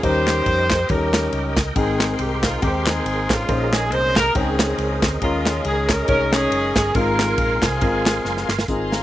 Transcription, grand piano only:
0.03 D#3 G3 C#4 D#4 A#4
0.89 G3 C#4 D#4 A4
0.95 A#4
1.75 G#2 G#3 C4 A#4 G5
2.62 G#3 C4 A#4 G5
2.68 C5
3.49 A#2 G#3 C#4 D#4 C5
4.35 C#3 G#3 D#4 G5
5.22 D#3 G#3 C#4 D#4 A#4
6.08 G#3 C#4 D#4 C#5
6.95 G#2 G#3 C4 F4 G#4
7.01 A#4
7.82 G#3 C4 F4 A#4
8.69 G#2 G#3 C4 F4 A#4

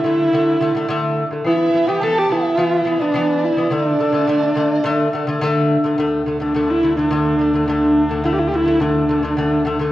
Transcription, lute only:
0.04 D3 A3
0.33 D3 A3
0.61 D3 A3
0.75 D3 A3
0.89 D3 A3
1.31 D3 A3
1.44 E3 B3
1.73 E3 B3
1.87 E3 B3
2.01 E3 B3
2.30 E3 B3
2.57 E3 B3
2.85 E3 B3
3.00 E3 B3
3.14 E3 B3
3.57 E3 B3
3.70 D3 A3
3.99 D3 A3
4.12 D3 A3
4.27 D3 A3
4.55 D3 A3
4.84 D3 A3
5.13 D3 A3
5.27 D3 A3
5.42 D3 A3
5.84 D3 A3
5.98 D3 A3
6.26 D3 A3
6.40 D3 A3
6.54 D3 A3
6.83 D3 A3
6.97 D3 A3
7.11 D3 A3
7.39 D3 A3
7.54 D3 A3
7.68 D3 A3
8.09 D3 A3
8.24 D3 A3
8.52 D3 A3
8.66 D3 A3
8.80 D3 A3
9.09 D3 A3
9.23 D3 A3
9.37 D3 A3
9.65 D3 A3
9.79 D3 A3

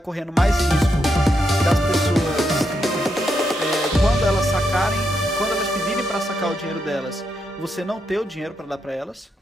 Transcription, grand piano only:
0.37 F4 F5
1.04 G4 G5
1.71 D4 D5
2.38 D#4 D#5
3.28 D4 D5
3.95 D5

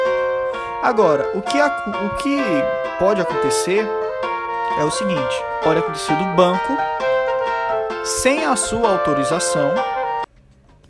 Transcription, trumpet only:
Already playing: C5
0.52 A#4
0.89 G#4
0.99 A4
1.46 F5
1.94 C#5
2.41 C5
2.88 E4
3.22 B4
3.34 A4
3.79 A4
4.09 C5
4.26 A#4
4.47 A#4
4.93 C5
5.39 A#4
5.62 A4
5.87 G4
6.34 A#4
7.00 C5
7.27 A#4 C5
7.40 A#4
7.72 A4
8.84 D5
9.32 C5
9.81 A#4
9.96 C5
10.03 A#4

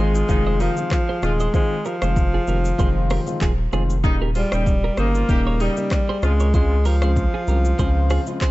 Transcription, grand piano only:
Already playing: D#3 G#3 C4 F4
0.28 D#3 G#3 C4 F4
0.77 D#3 G#3 C4 F4
1.22 D#3 G#3 C4 F4
1.53 D#3 G#3 C4 F4
2.02 D#3 G#3 C4 F4
2.47 D#3 G#3 C4 F4
2.78 D#3 G#3 C4 F4
3.27 D#3 G#3 C4 F4
3.72 D#3 G#3 C4 F4
4.03 C#3 G3 A#3 D#4
4.52 C#3 G3 A#3 D#4
4.97 C#3 G3 A#3 D#4
5.29 C#3 G3 A#3 D#4
5.77 C#3 G3 A#3 D#4
6.22 C#3 G#3 C4 F4
6.53 C#3 G#3 C4 F4
7.02 C#3 G#3 C4 F4
7.47 C#3 G#3 C4 F4
7.78 C#3 G#3 C4 F4
8.27 C#3 G#3 C4 F4

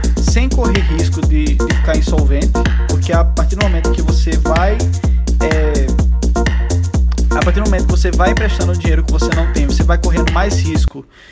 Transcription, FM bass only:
0.04 A#1
0.17 A#1
0.51 A#1
0.65 A#1
0.99 F2
1.47 A#1
1.94 A#1
2.07 A#1
2.42 A#1
2.55 A#1
2.89 F2
3.37 A#1
3.85 A#1
3.98 A#1
4.32 A#1
4.45 A#1
4.80 F2
5.27 A#1
5.75 A#1
5.88 A#1
6.23 A#1
6.36 A#1
6.70 F2
7.18 A#1
7.65 A#1
7.79 A#1
8.13 A#1
8.26 A#1
8.61 F2
9.08 A#1
9.56 A#1
9.69 A#1
10.04 A#1
10.17 A#1
10.51 F2

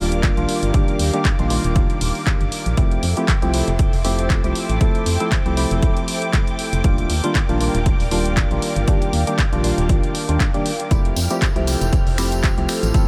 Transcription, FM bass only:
Already playing: D#1
0.37 A#1
0.63 G1
1.00 D#2
1.39 A#1
1.64 D#1
2.01 D#1
2.41 G1
2.66 A#1
2.77 F1
3.03 F2
3.42 C2
3.68 F1
3.93 F1
4.44 C2
4.69 A1
5.06 F2
5.46 C2
5.71 F1
6.73 F1
7.10 D#2
7.49 A#1
7.75 D#1
8.00 D#1
8.51 A#1
8.76 G1
9.13 D#2
9.53 A#1
9.78 D#1
9.89 A#1
10.29 D#2
10.91 F1
11.16 F2
11.56 C2
11.81 F1
12.07 F1
12.57 C2
12.83 A1

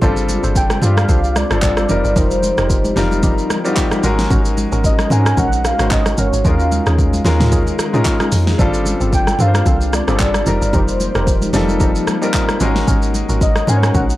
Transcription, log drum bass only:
0.02 G1
0.44 G1
0.82 G2
1.09 C2
1.51 G1
1.63 G1
1.90 F1
2.04 G1
2.16 F1
2.58 F1
2.97 F1
4.04 G#1
4.31 G#1
4.72 G#1
5.11 G#2
5.37 A#1
5.79 G#1
5.91 G#1
6.18 G1
6.33 G#1
6.45 D#2
6.87 D#2
7.25 D#2
8.32 F2
8.59 G1
9.01 G1
9.40 G2
9.66 C2
10.08 G1
10.20 G1
10.47 F1
10.61 G1
10.73 F1
11.15 F1
11.54 F1
12.61 G#1
12.88 G#1
13.29 G#1
13.68 G#2
13.95 A#1

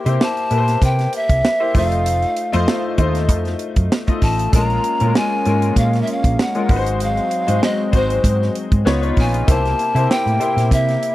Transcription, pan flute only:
0.23 A5
0.85 G5
1.16 E5
1.77 F5
4.23 A5
4.55 A#5
5.17 G#5
5.78 F5
6.02 E5
6.12 F5
6.41 F#5
7.03 F5
7.64 D#5
7.96 C5
9.20 G#5
9.50 A5
10.11 G5
10.73 E5

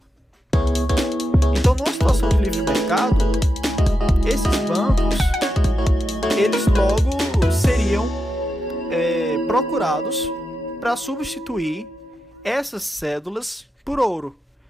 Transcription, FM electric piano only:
0.53 B3 E4 G#4 C#5
0.90 B3 E4 G#4 C#5
1.42 B3 E4 G#4 C#5
2.01 A3 E4 G#4 B4
2.23 A3 E4 G#4 B4
2.67 A3 E4 G#4 B4
3.20 A3 E4 G#4 B4
3.78 G#3 E4 F#4 D#5
4.01 G#3 E4 F#4 D#5
4.45 G#3 E4 F#4 D#5
4.98 G#3 E4 F#4 D#5
5.56 G#3 E4 F#4 D#5
5.78 A3 E4 F#4 C#5
6.23 A3 E4 F#4 C#5
6.76 A3 E4 F#4 C#5
7.42 A3 E4 F#4 E5
7.64 B3 E4 G#4 C#5

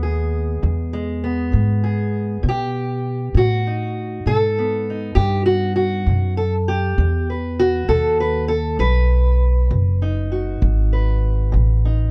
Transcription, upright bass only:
Already playing: D#2
0.63 E2
1.53 G#2
2.43 B2
3.35 A2
4.26 G#2
5.16 G2
6.06 F#2
6.98 E2
7.89 D#2
8.79 B1
9.71 F#1
10.62 G#1
11.54 A1

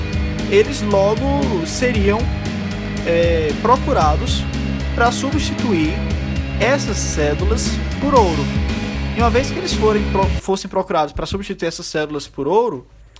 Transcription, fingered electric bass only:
Already playing: G#1
0.14 G#1
0.40 G#1
0.66 G#1
0.91 D#2
1.17 D#2
1.42 D#2
1.68 G#1
1.94 G#1
2.21 G#1
2.46 F#2
2.72 G#1
2.97 G#1
3.25 G#1
3.50 G#1
3.74 C#2
4.01 C#2
4.28 C#2
4.52 C#2
4.79 C#2
5.05 G#2
5.32 G#2
5.58 G#2
5.83 C#2
6.11 C#2
6.36 C#2
6.61 B2
6.86 C#2
7.13 C#2
7.39 C#2
7.64 C#2
7.91 F#2
8.17 C#2
8.68 G#1
8.93 C#2
9.19 G#1
9.71 C#2
9.98 C#2
10.24 A1

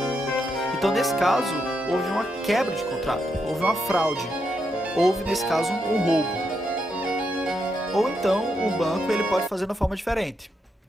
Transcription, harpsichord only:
Already playing: C#3
0.00 B3
0.14 C#4
0.27 C3
0.41 G4
0.54 E4
0.68 C4
0.82 C#3
0.97 F4
1.10 G#3
1.24 C#4
1.38 C3
1.52 G4
1.65 C4
1.93 F2
2.06 G#4
2.20 F4
2.34 C4
2.48 G2 G#4
2.62 F4
2.77 C5
2.91 G#4
3.04 D#2 F4
3.19 C5
3.33 F4
3.47 C5
3.61 A#2
3.75 F4
3.88 C#4
4.16 F2 F4
4.30 C#4
4.44 F4
4.58 C#4
4.72 A2
4.85 F4
4.99 D#4
5.27 A#2
5.41 F4
5.55 C#4
5.68 A#3
5.82 G#2 F4
5.96 C#4
6.09 A#4
6.22 F4
6.36 F2 C#4
6.50 A#4
6.63 C#4
6.77 A#4
6.91 F#2
7.04 A#4
7.18 F#4
7.32 C#4
7.46 F#3 A#4
7.61 F#4
7.74 C#5
7.88 A#4
8.01 F2
8.15 B4
8.29 G#4
8.42 C#4
8.55 F#2
8.68 A#4
8.82 F#4
8.96 C#4
9.09 G#2 A#4
9.23 F#4
9.37 C#5

